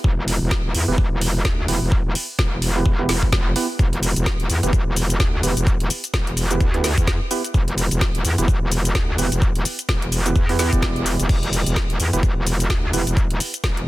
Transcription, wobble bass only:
0.04 0.39 E1 loud
0.41 0.63 E1 loud
0.65 0.73 E1 loud
0.75 0.86 E2 medium
0.88 1.10 E1 medium
1.12 1.43 E1 medium
1.45 1.67 D2 loud
1.68 1.80 E1 loud
1.82 2.03 E1 loud
2.05 2.14 E1 medium
2.39 2.84 E1 loud
2.86 3.07 E1 medium
3.09 3.31 E1 loud
3.32 3.54 F1 medium
3.79 4.14 E1 medium
4.16 4.38 E1 loud
4.40 4.48 E1 loud
4.50 4.61 E2 loud
4.63 4.85 E1 medium
4.87 5.18 E1 loud
5.20 5.42 D2 loud
5.43 5.55 E1 loud
5.57 5.78 E1 loud
5.80 5.89 E1 loud
6.14 6.59 E1 medium
6.61 6.95 D2 medium
6.98 7.19 E2 loud
7.54 7.89 E1 medium
7.91 8.13 E1 loud
8.15 8.23 E1 loud
8.25 8.36 E2 loud
8.38 8.60 E1 medium
8.62 8.93 E1 loud
8.95 9.17 D2 loud
9.18 9.30 E1 loud
9.32 9.53 E1 medium
9.55 9.64 E1 medium
9.89 10.34 E1 medium
10.36 10.70 E2 medium
10.73 11.17 E1 loud
11.20 11.28 E1 loud
11.29 11.64 E1 medium
11.66 11.88 E1 loud
11.90 11.98 E1 loud
12.00 12.11 E2 loud
12.13 12.35 E1 loud
12.37 12.68 E1 loud
12.70 12.92 D2 medium
12.93 13.05 E1 loud
13.07 13.28 E1 loud
13.31 13.39 E1 loud
13.64 13.87 E1 medium

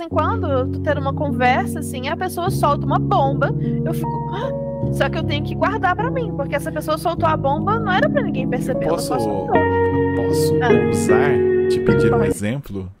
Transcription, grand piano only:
0.11 2.42 F#2 soft
0.49 2.02 C#3 soft
0.89 2.42 D#3 soft
1.28 2.81 A#3 soft
2.47 4.78 C#2 soft
2.86 4.39 C#3 soft
3.25 4.78 D#3 soft
3.64 4.78 A#3 soft
4.04 4.40 A#5 medium
4.43 4.79 C#5 soft
4.83 7.14 C#2 soft
5.21 6.74 G#2 soft
5.60 7.13 C#3 soft
5.99 7.52 E3 soft
7.18 9.49 G#1 soft
7.57 9.10 G#2 soft
7.97 9.49 C#3 soft
8.36 9.50 E3 soft
8.74 9.11 C#5 medium
9.14 9.51 G#5 soft
9.54 11.85 F#2 soft
9.92 11.45 C#3 soft
10.31 11.84 D#3 soft
10.71 12.24 A#3 medium
11.88 12.32 C#2 medium
12.28 12.32 C#3 soft

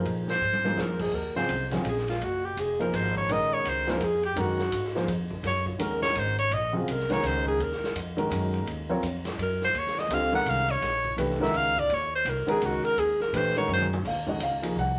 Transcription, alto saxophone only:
0.30 0.82 C5 loud
0.81 1.03 A#4 medium
1.01 1.16 G#4 medium
1.15 1.36 A#4 medium
1.36 1.69 C5 medium
1.89 2.08 G#4 medium
2.09 2.26 F4 medium
2.24 2.46 F#4 medium
2.45 2.61 G4 medium
2.59 2.80 G#4 medium
2.81 2.97 A#4 medium
2.95 3.16 C5 medium
3.17 3.33 C#5 loud
3.32 3.55 D#5 loud
3.54 3.70 C#5 loud
3.69 3.92 C5 loud
3.90 4.06 A#4 medium
4.05 4.25 G#4 medium
4.25 4.42 G4 loud
4.40 4.97 F#4 loud
5.47 5.67 C#5 loud
5.68 5.83 F4 medium
5.82 6.02 A#4 medium
6.02 6.20 C#5 loud
6.19 6.38 C5 loud
6.39 6.55 C#5 loud
6.54 6.75 D#5 loud
6.76 6.92 F#4 medium
6.91 7.13 A#4 medium
7.12 7.28 C#5 loud
7.26 7.47 C5 medium
7.48 7.64 G#4 loud
7.63 7.97 A#4 medium
9.43 9.62 A#4 medium
9.65 9.80 C5 loud
9.79 10.01 C#5 medium
9.99 10.15 D#5 loud
10.14 10.34 F5 loud
10.35 10.51 F#5 loud
10.49 10.72 F5 loud
10.71 11.19 C#5 loud
11.42 11.58 E5 loud
11.57 11.81 F5 loud
11.79 11.95 D5 loud
11.93 12.14 C#5 loud
12.15 12.31 C5 loud
12.29 12.50 A#4 medium
12.50 12.66 G#4 medium
12.65 12.86 F#4 loud
12.84 13.01 A#4 loud
12.99 13.21 G#4 loud
13.21 13.38 A#4 loud
13.37 13.57 C5 loud
13.58 13.69 C#5 loud
13.73 13.86 C5 loud

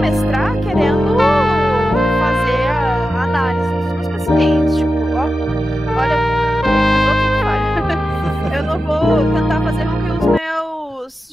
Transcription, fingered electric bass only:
0.00 0.69 G#1 medium
0.73 1.88 F1 medium
1.91 3.05 A#1 medium
3.10 4.24 F2 medium
4.28 5.42 D#2 medium
5.47 6.61 A#1 medium
6.66 7.80 G#1 medium
7.83 8.98 D#2 medium
9.02 10.17 A#1 medium
10.21 10.38 A#1 medium

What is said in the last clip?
mestrar querendo fazer a análise dos meus pacientes. Tipo, ó, olha, fiz outro falha. eu não vou tentar fazer com que os meus